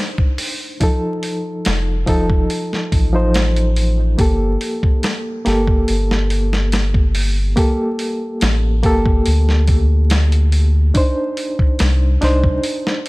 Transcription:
Already playing: reed electric piano D4 D#4 C5
0.18 kick
0.38 open hi-hat
0.80 reed electric piano F3 D#4 A4, kick, open hi-hat
1.23 open hi-hat
1.65 sub bass F1, snare, open hi-hat
2.06 sub bass F1, reed electric piano F3 D#4 A4, kick, open hi-hat
2.30 kick
2.50 open hi-hat
2.73 snare
2.92 sub bass A1, kick, open hi-hat
3.13 reed electric piano F3 D#4 C5
3.34 snare, open hi-hat
3.56 closed hi-hat
3.76 open hi-hat
4.18 sub bass G1, reed electric piano A#3 G4 A4, kick, open hi-hat
4.61 open hi-hat
4.83 kick
5.03 snare, open hi-hat
5.45 sub bass G1, reed electric piano A#3 G4 A4, snare, open hi-hat
5.67 kick
5.88 sub bass G1, open hi-hat
6.11 snare
6.30 open hi-hat
6.53 snare
6.72 snare, open hi-hat
6.94 kick
7.15 open hi-hat
7.56 reed electric piano A#3 G4 A4, kick, open hi-hat
7.99 open hi-hat
8.41 sub bass A1, snare, open hi-hat
8.83 sub bass G1, reed electric piano A#3 G4 A4, kick, open hi-hat
9.06 kick
9.26 sub bass D2, open hi-hat
9.49 snare
9.68 kick, open hi-hat
10.10 snare, open hi-hat
10.32 closed hi-hat
10.52 open hi-hat
10.94 reed electric piano D4 D#4 C5, kick, open hi-hat
11.37 open hi-hat
11.59 kick
11.79 sub bass C2, snare, open hi-hat
12.21 sub bass C2, reed electric piano D4 D#4 C5, snare, open hi-hat
12.44 kick
12.64 open hi-hat
12.87 snare

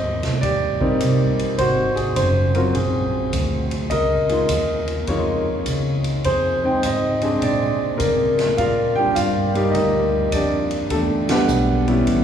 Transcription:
Already playing: grand piano C5 D#5
0.03 upright bass D#2
0.21 upright bass C2, snare, ride
0.41 upright bass D#2, grand piano G4 D5, kick, ride
0.80 grand piano G3 A#3 C4 D#4, muted upright bass stroke, kick
1.00 upright bass C2, kick, hi-hat pedal, ride
1.38 muted upright bass stroke, ride
1.58 upright bass G#1, grand piano F#4 C5, kick, ride
1.96 grand piano G#4, ride
2.16 upright bass F#1, grand piano C5, kick, hi-hat pedal, ride
2.55 grand piano F#3 A#3 C4 F4 A#4, ride
2.74 upright bass A#1, grand piano C4 G#4, kick, ride
3.32 upright bass D2, kick, hi-hat pedal, ride
3.71 ride
3.90 upright bass C#2, grand piano A#4 D#5, kick, ride
4.29 grand piano G#3 A#3 D#4 F4, ride
4.49 upright bass D#2, kick, hi-hat pedal, ride
4.88 ride
5.07 upright bass F2, grand piano G#3 A#3 D#4 F4 C#5, kick, ride
5.66 upright bass C#2, kick, hi-hat pedal, ride
6.04 ride
6.24 upright bass F2, grand piano G#4 C5, kick, ride
6.64 grand piano G#3 C4 D#4 G5
6.83 upright bass G#2, grand piano D#5, kick, hi-hat pedal, ride
7.21 grand piano G#3 C4 D4 G#4, ride
7.41 upright bass A#2, grand piano G#4 D5, kick, ride
7.98 upright bass C#3, grand piano A#3 A#4 D5, kick, hi-hat pedal, ride
8.39 snare, ride
8.57 upright bass A#2, grand piano F4 A#4 D5 F5, kick, ride
8.96 grand piano G3 A#3 D4 F4 G4 G5
9.15 upright bass G2, grand piano F4 D5 F5, kick, hi-hat pedal, ride
9.54 grand piano G3 A#3 D#4 G4, ride
9.72 upright bass D2, grand piano D#4 G4 A#4 D#5, kick, ride
10.32 upright bass F2, grand piano D4 G4 D5, kick, hi-hat pedal, ride
10.71 ride
10.90 upright bass E2, grand piano A3 D4 A4, kick, ride
11.29 grand piano G3 B3 D4 G4 B4 F#5, snare, ride
11.48 upright bass B1, hi-hat pedal
11.87 grand piano G3 B3 C#4 E4, ride
12.07 upright bass A1, kick, ride

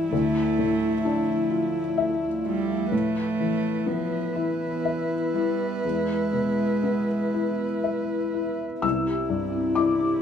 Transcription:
Already playing: cello E3, ambient pad G3 E5, felt piano E4 G4 E5, viola E4
0.11 felt piano D2, ambient pad F3 A3, cello A3
0.59 felt piano A2
1.05 felt piano D4
1.50 felt piano F4
1.98 felt piano E5
2.46 cello G3, felt piano F4
2.92 felt piano A2, cello A3, ambient pad B3 E4 E5, viola B4
3.40 felt piano E3
3.86 cello F3, felt piano B3
4.36 cello E3, felt piano E4
4.85 felt piano E5
5.34 cello G3, felt piano E4
5.84 felt piano E2, cello G#3
6.33 felt piano B2
6.83 felt piano B3
7.34 felt piano E4
7.84 felt piano E5
8.34 felt piano E4
8.81 felt piano C2 E6, ambient pad C4 D4 D5, marimba C4, viola E4
9.06 marimba G4
9.30 felt piano G2
9.53 marimba C4
9.75 marimba E4, felt piano E4 D6
10.00 marimba G4

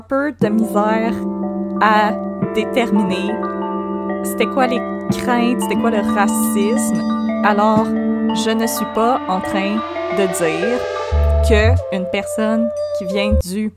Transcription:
0.41 clean electric guitar G3 E4 F4
0.46 clean electric guitar C5
0.62 synth bell D5
0.76 synth bell D6
0.95 synth bell A5
1.43 synth bell D5
1.76 synth bell D6
1.95 synth bell E5
2.10 synth bell D5
2.42 clean electric guitar G3 E4 F4 A4
2.62 synth bell D5
2.96 synth bell A5
3.08 clean electric guitar G3 E4 F4
3.12 clean electric guitar C5
3.29 synth bell D5
3.43 synth bell D6
3.62 synth bell A5
4.09 synth bell D5
4.43 synth bell D6
4.62 synth bell E5
4.76 synth bell D5
5.09 clean electric guitar G3 E4 F4 A4
5.29 synth bell D5
5.62 synth bell A5
5.75 clean electric guitar A3 D4, riser
5.79 clean electric guitar B4
5.95 synth bell D5
6.09 synth bell D6
6.29 synth bell A5
6.43 shaker
6.62 triangle
6.76 synth bell D5
6.95 triangle
7.10 synth bell D6
7.29 synth bell E5
7.43 synth bell D5
7.76 clean electric guitar A3 D4 A4, shaker
7.96 synth bell D5
8.29 synth bell A5
8.63 synth bell D5
8.77 synth bell D6
8.96 synth bell A5
9.44 synth bell D5
9.77 synth bell D6
9.96 synth bell E5
10.10 synth bell E5
10.29 synth bell D5
10.44 synth bell D5, soft synth lead D5
10.62 synth bell B4
10.96 synth bell D6
11.11 sub bass D2, soft synth lead E5
11.63 sub bass F2
11.76 soft synth lead C5, shaker
12.11 soft synth lead D5
12.77 triangle
13.09 soft synth lead C5, shaker
13.30 sub bass D2

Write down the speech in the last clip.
peu de misère à déterminer c'était quoi les craintes, c'était quoi le racisme. Alors, je ne suis pas en train de dire que une personne qui vient du